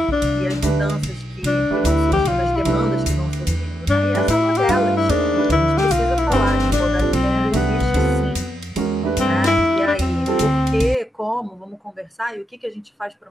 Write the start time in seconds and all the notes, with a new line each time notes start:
0.08 D4, muted upright bass stroke, kick
0.22 C2, ride
0.49 snare
0.62 D2 A3 D4 G4 B4, hi-hat pedal, ride
0.89 ride
1.02 B1, ride
1.43 C2 D4, ride
1.70 A3 D4 G4 B4, muted upright bass stroke
1.84 D2 E4, hi-hat pedal, ride
2.12 G4, kick, ride
2.25 B1 F4, ride
2.55 E4
2.65 C2 A3 D4 G4 B4, ride
3.06 D2, hi-hat pedal, ride
3.33 ride
3.47 E2, hi-hat pedal, ride
3.87 G2 D4, ride
4.14 A3 D4 G4 B4, ride
4.28 A2 E4, hi-hat pedal, ride
4.55 G4, ride
4.68 G2 A3 D4 F4 G4 B4, ride
4.97 E4
5.09 E2 A#3 D4 D#4 G#4 C5, ride
5.36 A3 D4 G4 B4
5.49 D2 E4, ride
5.77 G4, snare
5.90 B1 F4, hi-hat pedal, ride
6.18 E4, ride
6.29 G1 A3 B3 C4 D4, ride
6.33 G4 B4
6.45 snare
6.59 snare
6.72 A1 D4, snare, hi-hat pedal, ride
6.99 G3 C4 F4 A4, kick, ride
7.13 B1 C4, ride
7.51 C2 A3 B3 D4 G4, ride
7.56 B4
7.80 kick, ride
7.94 D2 G3 C4 F4 A4, ride
8.35 F2, hi-hat pedal, ride
8.62 ride
8.76 E2 G#3 C#4 F#4 A#4, ride
9.03 A3 D4 G4 B4
9.17 G2 C4, hi-hat pedal, ride
9.44 E4, snare, ride
9.57 F2
9.87 D4
9.99 E2 C4, ride
10.26 G3 C4 F4 A4, ride
10.39 D2, hi-hat pedal, ride
10.67 ride
10.80 B1, ride